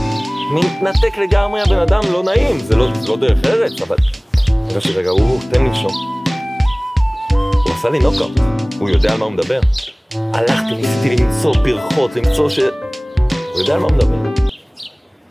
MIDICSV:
0, 0, Header, 1, 5, 480
1, 0, Start_track
1, 0, Key_signature, 0, "minor"
1, 0, Tempo, 705882
1, 1850, Time_signature, 4, 2, 24, 8
1, 9855, End_track
2, 0, Start_track
2, 0, Title_t, "Flute"
2, 0, Program_c, 0, 73
2, 0, Note_on_c, 0, 81, 93
2, 189, Note_on_c, 0, 83, 99
2, 199, Note_off_c, 0, 81, 0
2, 423, Note_on_c, 0, 79, 96
2, 434, Note_off_c, 0, 83, 0
2, 659, Note_on_c, 0, 81, 85
2, 669, Note_off_c, 0, 79, 0
2, 902, Note_on_c, 0, 79, 93
2, 912, Note_off_c, 0, 81, 0
2, 1141, Note_on_c, 0, 77, 79
2, 1151, Note_off_c, 0, 79, 0
2, 1285, Note_on_c, 0, 76, 72
2, 1295, Note_off_c, 0, 77, 0
2, 1615, Note_off_c, 0, 76, 0
2, 3550, Note_on_c, 0, 79, 66
2, 3601, Note_off_c, 0, 79, 0
2, 3801, Note_on_c, 0, 81, 94
2, 4039, Note_on_c, 0, 83, 95
2, 4049, Note_off_c, 0, 81, 0
2, 4264, Note_off_c, 0, 83, 0
2, 4280, Note_on_c, 0, 79, 87
2, 4525, Note_on_c, 0, 83, 96
2, 4535, Note_off_c, 0, 79, 0
2, 4761, Note_on_c, 0, 81, 101
2, 4771, Note_off_c, 0, 83, 0
2, 4999, Note_on_c, 0, 84, 105
2, 5009, Note_off_c, 0, 81, 0
2, 5145, Note_on_c, 0, 83, 96
2, 5155, Note_off_c, 0, 84, 0
2, 5465, Note_off_c, 0, 83, 0
2, 9855, End_track
3, 0, Start_track
3, 0, Title_t, "Grand piano"
3, 0, Program_c, 1, 0
3, 0, Note_on_c, 1, 48, 66
3, 0, Note_on_c, 1, 55, 68
3, 0, Note_on_c, 1, 59, 68
3, 0, Note_on_c, 1, 62, 79
3, 627, Note_off_c, 1, 48, 0
3, 630, Note_off_c, 1, 55, 0
3, 631, Note_off_c, 1, 59, 0
3, 633, Note_off_c, 1, 62, 0
3, 1602, Note_on_c, 1, 48, 68
3, 1603, Note_on_c, 1, 55, 67
3, 1611, Note_on_c, 1, 59, 60
3, 1615, Note_on_c, 1, 64, 74
3, 1794, Note_off_c, 1, 48, 0
3, 1795, Note_off_c, 1, 55, 0
3, 1799, Note_off_c, 1, 59, 0
3, 1801, Note_off_c, 1, 64, 0
3, 1841, Note_on_c, 1, 48, 90
3, 1848, Note_on_c, 1, 55, 78
3, 1852, Note_on_c, 1, 59, 80
3, 1859, Note_on_c, 1, 64, 88
3, 2549, Note_off_c, 1, 48, 0
3, 2552, Note_off_c, 1, 55, 0
3, 2554, Note_off_c, 1, 59, 0
3, 2558, Note_off_c, 1, 64, 0
3, 3524, Note_on_c, 1, 48, 67
3, 3526, Note_on_c, 1, 55, 57
3, 3532, Note_on_c, 1, 59, 60
3, 3537, Note_on_c, 1, 64, 82
3, 3716, Note_off_c, 1, 48, 0
3, 3716, Note_off_c, 1, 55, 0
3, 3719, Note_off_c, 1, 59, 0
3, 3722, Note_off_c, 1, 64, 0
3, 3772, Note_on_c, 1, 48, 68
3, 3777, Note_on_c, 1, 55, 65
3, 3782, Note_on_c, 1, 59, 62
3, 3784, Note_on_c, 1, 64, 82
3, 4474, Note_off_c, 1, 48, 0
3, 4476, Note_off_c, 1, 55, 0
3, 4479, Note_off_c, 1, 59, 0
3, 4480, Note_off_c, 1, 64, 0
3, 5443, Note_on_c, 1, 48, 67
3, 5447, Note_on_c, 1, 55, 63
3, 5449, Note_on_c, 1, 59, 67
3, 5456, Note_on_c, 1, 62, 77
3, 5635, Note_off_c, 1, 48, 0
3, 5637, Note_off_c, 1, 55, 0
3, 5638, Note_off_c, 1, 59, 0
3, 5641, Note_off_c, 1, 62, 0
3, 5677, Note_on_c, 1, 48, 84
3, 5681, Note_on_c, 1, 55, 74
3, 5686, Note_on_c, 1, 59, 77
3, 5691, Note_on_c, 1, 62, 85
3, 6386, Note_off_c, 1, 48, 0
3, 6389, Note_off_c, 1, 55, 0
3, 6391, Note_off_c, 1, 59, 0
3, 6394, Note_off_c, 1, 62, 0
3, 7356, Note_on_c, 1, 48, 84
3, 7358, Note_on_c, 1, 55, 74
3, 7365, Note_on_c, 1, 59, 72
3, 7369, Note_on_c, 1, 64, 93
3, 7551, Note_off_c, 1, 48, 0
3, 7552, Note_off_c, 1, 55, 0
3, 7556, Note_off_c, 1, 59, 0
3, 7558, Note_off_c, 1, 64, 0
3, 7604, Note_on_c, 1, 57, 46
3, 7607, Note_on_c, 1, 55, 48
3, 7610, Note_on_c, 1, 60, 45
3, 7612, Note_on_c, 1, 62, 63
3, 7855, Note_on_c, 1, 74, 87
3, 8002, Note_off_c, 1, 74, 0
3, 8004, Note_on_c, 1, 76, 101
3, 8311, Note_off_c, 1, 76, 0
3, 8335, Note_on_c, 1, 76, 83
3, 8556, Note_off_c, 1, 76, 0
3, 8575, Note_on_c, 1, 74, 91
3, 8716, Note_on_c, 1, 72, 84
3, 8722, Note_off_c, 1, 74, 0
3, 9027, Note_off_c, 1, 72, 0
3, 9050, Note_on_c, 1, 71, 95
3, 9291, Note_on_c, 1, 72, 87
3, 9297, Note_off_c, 1, 71, 0
3, 9440, Note_off_c, 1, 72, 0
3, 9445, Note_on_c, 1, 69, 80
3, 9500, Note_off_c, 1, 57, 0
3, 9501, Note_off_c, 1, 55, 0
3, 9503, Note_off_c, 1, 60, 0
3, 9504, Note_off_c, 1, 62, 0
3, 9525, Note_on_c, 1, 55, 52
3, 9529, Note_on_c, 1, 59, 52
3, 9533, Note_on_c, 1, 60, 50
3, 9536, Note_on_c, 1, 62, 57
3, 9687, Note_off_c, 1, 69, 0
3, 9687, Note_on_c, 1, 67, 105
3, 9855, Note_off_c, 1, 55, 0
3, 9855, Note_off_c, 1, 59, 0
3, 9855, Note_off_c, 1, 60, 0
3, 9855, Note_off_c, 1, 62, 0
3, 9855, Note_off_c, 1, 67, 0
3, 9855, End_track
4, 0, Start_track
4, 0, Title_t, "Bass clarinet"
4, 0, Program_c, 2, 71
4, 0, Note_on_c, 2, 45, 96
4, 113, Note_off_c, 2, 45, 0
4, 1128, Note_on_c, 2, 43, 93
4, 1311, Note_off_c, 2, 43, 0
4, 1601, Note_on_c, 2, 43, 85
4, 1715, Note_off_c, 2, 43, 0
4, 1851, Note_on_c, 2, 45, 115
4, 2033, Note_off_c, 2, 45, 0
4, 3046, Note_on_c, 2, 45, 85
4, 3230, Note_off_c, 2, 45, 0
4, 3525, Note_on_c, 2, 47, 86
4, 3638, Note_off_c, 2, 47, 0
4, 3771, Note_on_c, 2, 45, 112
4, 3953, Note_off_c, 2, 45, 0
4, 4969, Note_on_c, 2, 43, 98
4, 5152, Note_off_c, 2, 43, 0
4, 5444, Note_on_c, 2, 43, 96
4, 5557, Note_off_c, 2, 43, 0
4, 5692, Note_on_c, 2, 45, 106
4, 5874, Note_off_c, 2, 45, 0
4, 6883, Note_on_c, 2, 45, 82
4, 7068, Note_off_c, 2, 45, 0
4, 7118, Note_on_c, 2, 57, 94
4, 7305, Note_off_c, 2, 57, 0
4, 7359, Note_on_c, 2, 45, 92
4, 7546, Note_off_c, 2, 45, 0
4, 7605, Note_on_c, 2, 45, 106
4, 7900, Note_off_c, 2, 45, 0
4, 8321, Note_on_c, 2, 43, 104
4, 8507, Note_off_c, 2, 43, 0
4, 8957, Note_on_c, 2, 47, 84
4, 9028, Note_off_c, 2, 47, 0
4, 9287, Note_on_c, 2, 43, 90
4, 9530, Note_on_c, 2, 45, 107
4, 9540, Note_off_c, 2, 43, 0
4, 9713, Note_off_c, 2, 45, 0
4, 9855, End_track
5, 0, Start_track
5, 0, Title_t, "Drums"
5, 79, Note_on_c, 9, 42, 56
5, 147, Note_off_c, 9, 42, 0
5, 169, Note_on_c, 9, 42, 71
5, 237, Note_off_c, 9, 42, 0
5, 423, Note_on_c, 9, 38, 106
5, 424, Note_on_c, 9, 42, 81
5, 491, Note_off_c, 9, 38, 0
5, 492, Note_off_c, 9, 42, 0
5, 646, Note_on_c, 9, 36, 84
5, 651, Note_on_c, 9, 42, 70
5, 714, Note_off_c, 9, 36, 0
5, 719, Note_off_c, 9, 42, 0
5, 894, Note_on_c, 9, 36, 98
5, 894, Note_on_c, 9, 42, 79
5, 962, Note_off_c, 9, 36, 0
5, 962, Note_off_c, 9, 42, 0
5, 1120, Note_on_c, 9, 42, 83
5, 1126, Note_on_c, 9, 36, 94
5, 1188, Note_off_c, 9, 42, 0
5, 1194, Note_off_c, 9, 36, 0
5, 1280, Note_on_c, 9, 42, 45
5, 1282, Note_on_c, 9, 36, 84
5, 1348, Note_off_c, 9, 42, 0
5, 1350, Note_off_c, 9, 36, 0
5, 1374, Note_on_c, 9, 42, 78
5, 1386, Note_on_c, 9, 38, 96
5, 1442, Note_off_c, 9, 42, 0
5, 1454, Note_off_c, 9, 38, 0
5, 1604, Note_on_c, 9, 36, 87
5, 1615, Note_on_c, 9, 46, 46
5, 1672, Note_off_c, 9, 36, 0
5, 1683, Note_off_c, 9, 46, 0
5, 1764, Note_on_c, 9, 42, 50
5, 1832, Note_off_c, 9, 42, 0
5, 1849, Note_on_c, 9, 42, 83
5, 1851, Note_on_c, 9, 36, 107
5, 1917, Note_off_c, 9, 42, 0
5, 1919, Note_off_c, 9, 36, 0
5, 2004, Note_on_c, 9, 42, 57
5, 2072, Note_off_c, 9, 42, 0
5, 2084, Note_on_c, 9, 42, 69
5, 2152, Note_off_c, 9, 42, 0
5, 2236, Note_on_c, 9, 36, 89
5, 2304, Note_off_c, 9, 36, 0
5, 2340, Note_on_c, 9, 38, 108
5, 2341, Note_on_c, 9, 42, 77
5, 2408, Note_off_c, 9, 38, 0
5, 2409, Note_off_c, 9, 42, 0
5, 2567, Note_on_c, 9, 42, 71
5, 2577, Note_on_c, 9, 38, 32
5, 2635, Note_off_c, 9, 42, 0
5, 2645, Note_off_c, 9, 38, 0
5, 2708, Note_on_c, 9, 36, 85
5, 2776, Note_off_c, 9, 36, 0
5, 2814, Note_on_c, 9, 42, 73
5, 2882, Note_off_c, 9, 42, 0
5, 2950, Note_on_c, 9, 36, 85
5, 3018, Note_off_c, 9, 36, 0
5, 3038, Note_on_c, 9, 42, 79
5, 3046, Note_on_c, 9, 36, 92
5, 3106, Note_off_c, 9, 42, 0
5, 3114, Note_off_c, 9, 36, 0
5, 3196, Note_on_c, 9, 42, 50
5, 3264, Note_off_c, 9, 42, 0
5, 3286, Note_on_c, 9, 42, 85
5, 3298, Note_on_c, 9, 38, 100
5, 3354, Note_off_c, 9, 42, 0
5, 3366, Note_off_c, 9, 38, 0
5, 3523, Note_on_c, 9, 36, 88
5, 3526, Note_on_c, 9, 46, 54
5, 3591, Note_off_c, 9, 36, 0
5, 3594, Note_off_c, 9, 46, 0
5, 3680, Note_on_c, 9, 42, 55
5, 3748, Note_off_c, 9, 42, 0
5, 3768, Note_on_c, 9, 42, 91
5, 3771, Note_on_c, 9, 36, 109
5, 3836, Note_off_c, 9, 42, 0
5, 3839, Note_off_c, 9, 36, 0
5, 3916, Note_on_c, 9, 42, 57
5, 3984, Note_off_c, 9, 42, 0
5, 4005, Note_on_c, 9, 42, 70
5, 4073, Note_off_c, 9, 42, 0
5, 4258, Note_on_c, 9, 38, 116
5, 4259, Note_on_c, 9, 42, 72
5, 4326, Note_off_c, 9, 38, 0
5, 4327, Note_off_c, 9, 42, 0
5, 4488, Note_on_c, 9, 36, 85
5, 4492, Note_on_c, 9, 42, 67
5, 4556, Note_off_c, 9, 36, 0
5, 4560, Note_off_c, 9, 42, 0
5, 4737, Note_on_c, 9, 36, 98
5, 4739, Note_on_c, 9, 42, 69
5, 4805, Note_off_c, 9, 36, 0
5, 4807, Note_off_c, 9, 42, 0
5, 4962, Note_on_c, 9, 42, 76
5, 4968, Note_on_c, 9, 36, 93
5, 5030, Note_off_c, 9, 42, 0
5, 5036, Note_off_c, 9, 36, 0
5, 5117, Note_on_c, 9, 42, 49
5, 5123, Note_on_c, 9, 36, 87
5, 5185, Note_off_c, 9, 42, 0
5, 5191, Note_off_c, 9, 36, 0
5, 5212, Note_on_c, 9, 42, 90
5, 5223, Note_on_c, 9, 38, 101
5, 5280, Note_off_c, 9, 42, 0
5, 5291, Note_off_c, 9, 38, 0
5, 5444, Note_on_c, 9, 36, 88
5, 5451, Note_on_c, 9, 46, 49
5, 5512, Note_off_c, 9, 36, 0
5, 5519, Note_off_c, 9, 46, 0
5, 5598, Note_on_c, 9, 42, 48
5, 5666, Note_off_c, 9, 42, 0
5, 5692, Note_on_c, 9, 36, 101
5, 5692, Note_on_c, 9, 42, 83
5, 5760, Note_off_c, 9, 36, 0
5, 5760, Note_off_c, 9, 42, 0
5, 5840, Note_on_c, 9, 42, 59
5, 5908, Note_off_c, 9, 42, 0
5, 5926, Note_on_c, 9, 42, 75
5, 5994, Note_off_c, 9, 42, 0
5, 6076, Note_on_c, 9, 36, 95
5, 6144, Note_off_c, 9, 36, 0
5, 6180, Note_on_c, 9, 38, 115
5, 6181, Note_on_c, 9, 42, 82
5, 6248, Note_off_c, 9, 38, 0
5, 6249, Note_off_c, 9, 42, 0
5, 6407, Note_on_c, 9, 42, 78
5, 6417, Note_on_c, 9, 38, 37
5, 6475, Note_off_c, 9, 42, 0
5, 6485, Note_off_c, 9, 38, 0
5, 6546, Note_on_c, 9, 36, 95
5, 6614, Note_off_c, 9, 36, 0
5, 6653, Note_on_c, 9, 42, 80
5, 6721, Note_off_c, 9, 42, 0
5, 6877, Note_on_c, 9, 42, 84
5, 6945, Note_off_c, 9, 42, 0
5, 7030, Note_on_c, 9, 42, 51
5, 7098, Note_off_c, 9, 42, 0
5, 7123, Note_on_c, 9, 42, 76
5, 7135, Note_on_c, 9, 38, 92
5, 7191, Note_off_c, 9, 42, 0
5, 7203, Note_off_c, 9, 38, 0
5, 7367, Note_on_c, 9, 46, 51
5, 7435, Note_off_c, 9, 46, 0
5, 7600, Note_on_c, 9, 42, 85
5, 7604, Note_on_c, 9, 36, 92
5, 7668, Note_off_c, 9, 42, 0
5, 7672, Note_off_c, 9, 36, 0
5, 7842, Note_on_c, 9, 42, 69
5, 7853, Note_on_c, 9, 36, 91
5, 7910, Note_off_c, 9, 42, 0
5, 7921, Note_off_c, 9, 36, 0
5, 8096, Note_on_c, 9, 38, 116
5, 8096, Note_on_c, 9, 42, 72
5, 8164, Note_off_c, 9, 38, 0
5, 8164, Note_off_c, 9, 42, 0
5, 8322, Note_on_c, 9, 36, 80
5, 8326, Note_on_c, 9, 42, 71
5, 8390, Note_off_c, 9, 36, 0
5, 8394, Note_off_c, 9, 42, 0
5, 8569, Note_on_c, 9, 42, 69
5, 8637, Note_off_c, 9, 42, 0
5, 8795, Note_on_c, 9, 42, 77
5, 8863, Note_off_c, 9, 42, 0
5, 8958, Note_on_c, 9, 36, 89
5, 9026, Note_off_c, 9, 36, 0
5, 9044, Note_on_c, 9, 42, 89
5, 9055, Note_on_c, 9, 38, 92
5, 9112, Note_off_c, 9, 42, 0
5, 9123, Note_off_c, 9, 38, 0
5, 9289, Note_on_c, 9, 42, 70
5, 9357, Note_off_c, 9, 42, 0
5, 9446, Note_on_c, 9, 36, 94
5, 9514, Note_off_c, 9, 36, 0
5, 9526, Note_on_c, 9, 42, 91
5, 9529, Note_on_c, 9, 36, 109
5, 9594, Note_off_c, 9, 42, 0
5, 9597, Note_off_c, 9, 36, 0
5, 9767, Note_on_c, 9, 42, 75
5, 9779, Note_on_c, 9, 36, 87
5, 9835, Note_off_c, 9, 42, 0
5, 9847, Note_off_c, 9, 36, 0
5, 9855, End_track
0, 0, End_of_file